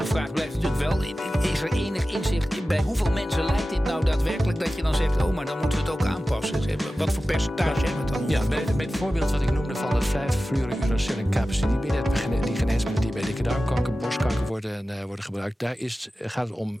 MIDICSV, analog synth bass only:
0, 0, Header, 1, 2, 480
1, 0, Start_track
1, 0, Tempo, 535714
1, 818, Time_signature, 4, 2, 24, 8
1, 12989, End_track
2, 0, Start_track
2, 0, Title_t, "Analog synth bass"
2, 0, Program_c, 0, 38
2, 97, Note_on_c, 0, 45, 98
2, 202, Note_off_c, 0, 45, 0
2, 334, Note_on_c, 0, 33, 47
2, 394, Note_off_c, 0, 33, 0
2, 483, Note_on_c, 0, 33, 93
2, 551, Note_off_c, 0, 33, 0
2, 578, Note_on_c, 0, 31, 97
2, 922, Note_off_c, 0, 31, 0
2, 1205, Note_on_c, 0, 33, 97
2, 1272, Note_off_c, 0, 33, 0
2, 1295, Note_on_c, 0, 31, 94
2, 1401, Note_off_c, 0, 31, 0
2, 1538, Note_on_c, 0, 43, 100
2, 1642, Note_off_c, 0, 43, 0
2, 2014, Note_on_c, 0, 31, 91
2, 2188, Note_off_c, 0, 31, 0
2, 2404, Note_on_c, 0, 43, 105
2, 2471, Note_off_c, 0, 43, 0
2, 2645, Note_on_c, 0, 31, 92
2, 2712, Note_off_c, 0, 31, 0
2, 2740, Note_on_c, 0, 33, 103
2, 2844, Note_off_c, 0, 33, 0
2, 3127, Note_on_c, 0, 30, 93
2, 3194, Note_off_c, 0, 30, 0
2, 3361, Note_on_c, 0, 31, 93
2, 3429, Note_off_c, 0, 31, 0
2, 3606, Note_on_c, 0, 33, 100
2, 3673, Note_off_c, 0, 33, 0
2, 3698, Note_on_c, 0, 33, 102
2, 3802, Note_off_c, 0, 33, 0
2, 3938, Note_on_c, 0, 45, 113
2, 4043, Note_off_c, 0, 45, 0
2, 4177, Note_on_c, 0, 33, 48
2, 4236, Note_off_c, 0, 33, 0
2, 4322, Note_on_c, 0, 33, 102
2, 4390, Note_off_c, 0, 33, 0
2, 4416, Note_on_c, 0, 31, 99
2, 4761, Note_off_c, 0, 31, 0
2, 5048, Note_on_c, 0, 33, 95
2, 5114, Note_off_c, 0, 33, 0
2, 5140, Note_on_c, 0, 31, 88
2, 5244, Note_off_c, 0, 31, 0
2, 5379, Note_on_c, 0, 43, 111
2, 5483, Note_off_c, 0, 43, 0
2, 5857, Note_on_c, 0, 31, 89
2, 6030, Note_off_c, 0, 31, 0
2, 6242, Note_on_c, 0, 43, 106
2, 6310, Note_off_c, 0, 43, 0
2, 6484, Note_on_c, 0, 31, 91
2, 6551, Note_off_c, 0, 31, 0
2, 6577, Note_on_c, 0, 33, 100
2, 6681, Note_off_c, 0, 33, 0
2, 6965, Note_on_c, 0, 30, 99
2, 7032, Note_off_c, 0, 30, 0
2, 7202, Note_on_c, 0, 31, 88
2, 7270, Note_off_c, 0, 31, 0
2, 7441, Note_on_c, 0, 33, 99
2, 7509, Note_off_c, 0, 33, 0
2, 7535, Note_on_c, 0, 33, 108
2, 7640, Note_off_c, 0, 33, 0
2, 7777, Note_on_c, 0, 45, 95
2, 7882, Note_off_c, 0, 45, 0
2, 8015, Note_on_c, 0, 33, 47
2, 8074, Note_off_c, 0, 33, 0
2, 8161, Note_on_c, 0, 33, 101
2, 8229, Note_off_c, 0, 33, 0
2, 8254, Note_on_c, 0, 31, 103
2, 8599, Note_off_c, 0, 31, 0
2, 8884, Note_on_c, 0, 33, 95
2, 8951, Note_off_c, 0, 33, 0
2, 8974, Note_on_c, 0, 31, 99
2, 9080, Note_off_c, 0, 31, 0
2, 9217, Note_on_c, 0, 43, 100
2, 9322, Note_off_c, 0, 43, 0
2, 9696, Note_on_c, 0, 31, 98
2, 9869, Note_off_c, 0, 31, 0
2, 10086, Note_on_c, 0, 43, 113
2, 10153, Note_off_c, 0, 43, 0
2, 10323, Note_on_c, 0, 31, 89
2, 10391, Note_off_c, 0, 31, 0
2, 10419, Note_on_c, 0, 33, 107
2, 10523, Note_off_c, 0, 33, 0
2, 10806, Note_on_c, 0, 30, 95
2, 10873, Note_off_c, 0, 30, 0
2, 11042, Note_on_c, 0, 31, 91
2, 11110, Note_off_c, 0, 31, 0
2, 11284, Note_on_c, 0, 33, 104
2, 11352, Note_off_c, 0, 33, 0
2, 11379, Note_on_c, 0, 33, 102
2, 11483, Note_off_c, 0, 33, 0
2, 11621, Note_on_c, 0, 45, 96
2, 11724, Note_off_c, 0, 45, 0
2, 11860, Note_on_c, 0, 33, 49
2, 11918, Note_off_c, 0, 33, 0
2, 12006, Note_on_c, 0, 33, 102
2, 12073, Note_off_c, 0, 33, 0
2, 12100, Note_on_c, 0, 35, 104
2, 12443, Note_off_c, 0, 35, 0
2, 12726, Note_on_c, 0, 38, 94
2, 12793, Note_off_c, 0, 38, 0
2, 12819, Note_on_c, 0, 35, 94
2, 12923, Note_off_c, 0, 35, 0
2, 12989, End_track
0, 0, End_of_file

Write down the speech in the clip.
De vraag blijft natuurlijk wel: is er enig inzicht bij hoeveel mensen leidt dit nou daadwerkelijk dat je dan zegt: oh, maar dan moeten we het ook aanpassen? Wat voor percentage maar, hebben we het dan? Ja, bij, bij, het voorbeeld wat ik noemde van het 5 fluorouracil en capecitabine, die geneesmiddelen die bij dikke darmkanker, borstkanker worden, worden gebruikt, daar is, gaat het om